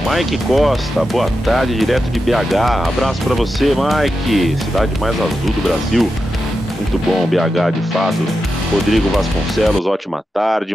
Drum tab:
CC |x-------|--------|x-------|--------|
HH |--o-o-o-|o-o-o-o-|--o-o-o-|o-o-o-o-|
SD |--o---o-|--o---o-|--o---o-|--o---o-|
BD |---oo--o|o--oo--o|o--oo--o|---oo--o|

CC |x-------|--------|xxxxxxxx|
HH |--o-o-o-|--------|--------|
SD |--o---o-|------oo|--o---o-|
BD |---oo--o|--------|o--ooo-o|